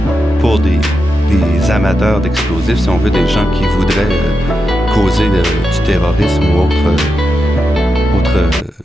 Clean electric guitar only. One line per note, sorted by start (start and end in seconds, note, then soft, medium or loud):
3.14 3.31 B4 medium
3.34 3.58 B4 medium
3.63 3.87 B4 medium
3.91 4.08 A4 medium
4.10 4.61 C#5 medium
4.68 4.85 B4 medium
4.88 5.12 B4 medium
5.17 5.41 B4 medium
5.45 5.62 A4 medium
5.64 6.15 C#5 medium
6.22 6.38 A4 medium
6.41 6.66 A4 medium
6.71 6.95 A4 medium
6.99 7.15 G4 medium
7.18 7.69 B4 medium
7.76 7.92 A4 medium
7.96 8.20 A4 medium
8.25 8.49 C#5 medium
8.53 8.61 D5 medium